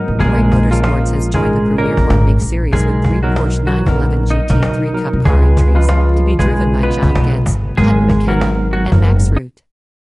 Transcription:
Already playing: G#2 F#3 B3 D#4 A#4 D#5
0.08 A1
0.18 A#1 A#2 G#3 C#4 G#4 A#4, cajon bass
0.52 cajon bass
0.71 A#2 F3 G#3 C#4 F4 A#4
0.83 F3 F4, cajon slap
1.15 cajon slap
1.34 G#1 A#2 G#3 C#4 G#4 A#4, cajon bass
1.46 cajon slap
1.77 A#2 G#3 A#3 C#4 A#4, cajon slap
1.97 A#1, cajon bass
2.10 G#1, cajon slap
2.41 A#1, cajon slap
2.73 B1 B2 F#3 G#3 D#4 G#4 A#4, cajon bass
3.04 cajon bass
3.23 B2 F#3 D#4 F#4 A#4
3.36 cajon slap
3.67 F#3 F#4, cajon slap
3.86 A#1 F#3 B3 D#4 A#4, cajon bass
3.99 cajon slap
4.30 D#4 D#5, cajon slap
4.49 B1 B2 F#3 D#4 A#4, cajon bass
4.63 cajon slap
4.93 B2 F#3 D#4 A#4, cajon slap
5.13 C2
5.25 C#2 C#3 G#3 F4 G#4 B4, cajon bass
5.57 cajon bass
5.74 C#3 F3 G#3 F4 B4
5.89 F3 F4, cajon slap
6.20 cajon slap
6.39 B1 C#3 G#3 F4 G#4 B4, cajon bass
6.51 cajon slap
6.71 cajon slap
6.83 C#3 G#3 B3 F4 B4, cajon slap
7.02 C#2, cajon bass
7.15 B1, cajon slap
7.46 G1, cajon bass
7.77 G#1 G#2 F#3 G#3 B3 G#4 A#4, cajon bass
8.10 cajon bass
8.27 G#2 F#3 B3 F#4 A#4
8.41 cajon slap
8.73 F#3 F#4, cajon slap
8.92 F#1 G#2 F#3 B3 A#4, cajon bass
9.04 cajon slap
9.35 cajon slap

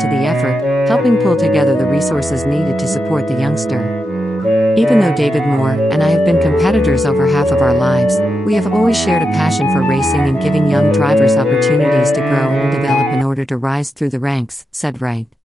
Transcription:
Already playing: A2 C#4 F#4 C#5 F#5
0.25 B2 D#5
0.62 C#3 C#5
0.96 B2 D#4 F#4 B4
1.00 B2
1.37 G#2 C#5
1.75 F#2 D#5
2.09 E4 G#4 B4
2.14 E2 E5
2.52 F#2
2.91 G#2
3.29 A2
3.68 G#2
4.06 F#2
4.41 A2 E4 A4 C#5
4.45 A2
4.81 C#3 D5
5.02 F#5
5.19 B2 E5
5.39 F#5
5.52 C#4 G4 A4
5.56 A2 E5
5.77 C#5
5.93 F#2 D5
6.30 E2 C#5
6.51 A4
6.63 D4 F#4 A4
6.67 D2 C5
6.74 B4
7.04 F#2 A4
7.41 E2 C#5
7.77 F#2 D5
8.15 G#2
8.50 F#2 E5
8.71 F#5
8.82 B3 E4 G#4
8.87 E2 E5
9.07 G#5
9.24 G#2 F#5
9.60 F#2 G#5
9.81 A5
9.93 D4 E4 G#4
9.98 E2 G#5
10.18 F#5
10.34 F#2 E5
10.71 G#2 D5
10.91 B4
11.04 C#4 E4 A4
11.08 A2 C#5
11.42 B2 B4
11.78 C#3 D5
12.15 D3 E5
12.51 C#3
12.87 B2 G#5
13.06 F#5

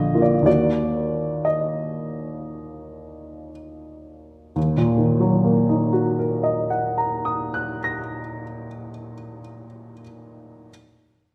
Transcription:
Already playing: A#1 D3 D#5
0.15 A#3 F4
0.22 D5
0.42 D#2 D#3 A#3 D5
0.47 F#4
1.45 D#5
4.56 D#2
4.77 A#2
4.98 D#3
5.20 F#3
5.44 A#3
5.69 D#4
5.93 F#4
6.19 A#4
6.43 D#5
6.70 F#5
6.98 A#5
7.25 D#6
7.54 F#6
7.84 A#6

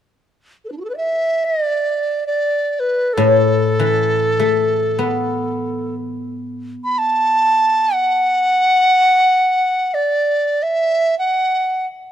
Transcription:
0.65 A4
0.69 D4 B4
0.78 E4 F#4
0.85 A4
0.90 B4
0.94 D5 E5
1.45 D#5
1.65 D5
2.27 D5
2.80 B4
3.13 A2 A4
3.79 E3
4.39 A3
4.99 B3
6.84 B5
6.98 A5
7.94 F#5
9.94 D5
10.63 E5
11.19 F#5

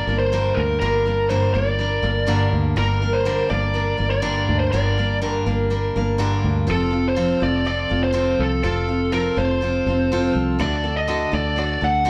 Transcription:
Already playing: D5
0.07 G1 G3 A#3 D4 A#4
0.19 C5
0.32 G2 D3 G3 A#3 D4 A#4
0.55 D2 A#4
0.80 G1 G2 D3 G3 A#3 D4 A#4
1.05 G3 A#3 D4 A#4
1.29 G2 D3 G3 A#3 D4 A#4 C5
1.54 G1 G3 A#3 D4 A#4 D5
1.79 G3 A#3 D4 A#4
2.02 G1 G3 A#3 D4 A#4
2.27 G2 D3 G3 A#3 D4 A#4
2.53 D2
2.76 G1 G2 D3 G3 A#3 D4 A#4
3.02 G3 A#3 D4 A#4
3.13 C5
3.25 G2 D3 G3 A#3 D4 A#4
3.49 G1 G3 A#3 D4 A#4 D5
3.74 G3 A#3 D4 A#4
3.97 G1 G3 A#3 D4 A#4
4.11 D5
4.22 G2 D3 G3 A#3 D4 A#4
4.49 D2
4.59 C5
4.72 G1 G2 D3 G3 A#3 D4 A#4 D5
4.98 G3 A#3 D4 A#4
5.21 G2 D3 G3 A#3 D4 A#4
5.46 G1 G3 A#3 D4 A#4
5.70 G3 A#3 D4 A#4
5.96 G1 G3 A#3 D4 A#4
6.18 G2 D3 G3 A#3 D4 A#4
6.44 D2
6.67 F1 F3 C4 F4 A4
6.71 A4
6.91 C4 F4 A4
7.08 C5
7.16 F3 C4 F4 A4
7.40 F1 C4 F4 A4 D5
7.65 F3 C4 F4 A4 D5
7.89 F1 C4 F4 A4
8.04 C5
8.13 F3 C4 F4 A4
8.39 C2 A4
8.63 F1 F3 C4 F4 A4
8.88 C4 F4 A4
9.12 F3 C4 F4 A4 A#4
9.36 F1 C4 F4 A4 C5
9.61 F3 C4 F4 A4
9.86 F1 C4 F4 A4
10.12 F3 C4 F4 A4
10.35 C2
10.59 D2 D3 A3 D4 F#4 A4 D5
10.84 D4 F#4 A4
10.97 D#5
11.08 D3 A3 D4 F#4 A4
11.32 D2 D4 F#4 A4 D5
11.56 A3 D4 F#4 A4 D5
11.81 D2 D4 F#4 A4 F#5
12.05 D3 A3 D4 F#4 A4

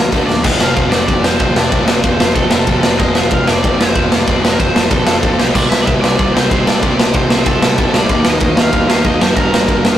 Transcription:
Already playing: D2 D3 F3 A3
0.11 D2 D3 F3 A3 D4, kick, open hi-hat
0.27 D#2 D3 F3 A3 D5, snare
0.44 F1 F2 C3 F3 A3 C4 F4 D#5, kick, crash
0.60 F1 F5, snare
0.74 F1 F5, kick, ride
0.90 F1 F2 C3 F3 D5, snare
1.08 F1, kick, ride
1.23 F1 F2 F3 A3 C4 F4 C5, snare
1.27 C3
1.40 F1 F2 C3 F3 A3, kick, ride
1.44 C4 F4
1.55 F1 D5, snare
1.72 F1 F2 C3 F3 A3 C4 F4, kick, ride
1.88 F1, snare
2.03 F1 C5, kick, ride
2.18 F1 F2 C3 F3, snare
2.35 F1 A4, kick, ride
2.51 F1 F3 A3 C4 F4, snare
2.55 F2 C3
2.67 F1 F2 C3 F3 A3, kick, ride
2.71 C4 F4
2.83 F1 D5, snare
2.99 F1 F2 C3 F3 D#5, kick, ride
3.04 A3 C4 F4
3.15 F1 F5, snare
3.31 F1 F5, kick, ride
3.46 F1 F2 C3 F3 D5, snare
3.64 F1, kick, ride
3.79 F1 F3 A3 C4 F4 C5, snare
3.84 F2 C3
3.95 F1 F2 C3 F3, kick, ride
3.99 A3 C4 F4
4.10 F1 D5, snare
4.27 F1 F2 C3 F3 A3 C4, kick, ride
4.32 F4
4.43 F1, snare
4.52 A#4
4.59 F1 C5, kick, ride
4.74 F1 C3 F3, snare
4.78 F2
4.91 F1 A4, kick, ride
5.06 F1 F3 A3 C4 F4, snare
5.10 F2 C3
5.23 F1 F2 C3 F3 A3 C4, kick, ride
5.27 F4
5.39 B1 C5, snare
5.54 C2 C3 G3 C4 D5, kick, crash
5.59 E4
5.70 C2 E5, snare
5.82 D5
5.86 C2 E5, kick, ride
6.01 C2 G3 C4 D5, snare
6.06 C3
6.19 C2, kick, ride
6.34 C2 C4 E4 C5, snare
6.38 C3 G3
6.51 C2 C3 G3 C4 E4, kick, ride
6.67 C2 D5, snare
6.82 C2 C3 G3 C4 E4, kick, ride
6.99 C2, snare
7.14 C2 C5, kick, ride
7.30 C2 C3 G3 C4, snare
7.46 C2 A4, kick, ride
7.60 C2 E4, snare
7.64 C3 G3 C4
7.78 C2 C3 G3 C4 E4, kick, ride
7.94 D2 D5, snare
8.09 D#2 D#3 G3 A#3 D#4, kick, ride
8.24 D#2, snare
8.30 D#5
8.40 D#2, kick, ride
8.56 D#2 D#3 A#3 D#4, snare
8.62 F5
8.72 D#2, kick, ride
8.87 D#2 G3 A#3 D#4, snare
8.91 D#3 F5
9.04 D#2 D#3 G3 A#3 D#4 D#5, kick, ride
9.21 F#2 C5, snare
9.36 G1 G2 D3 G3 A#3 A#4, kick, ride
9.40 D4
9.52 G1, snare
9.68 G1, kick, ride
9.82 G1 G2 D3 G3, snare

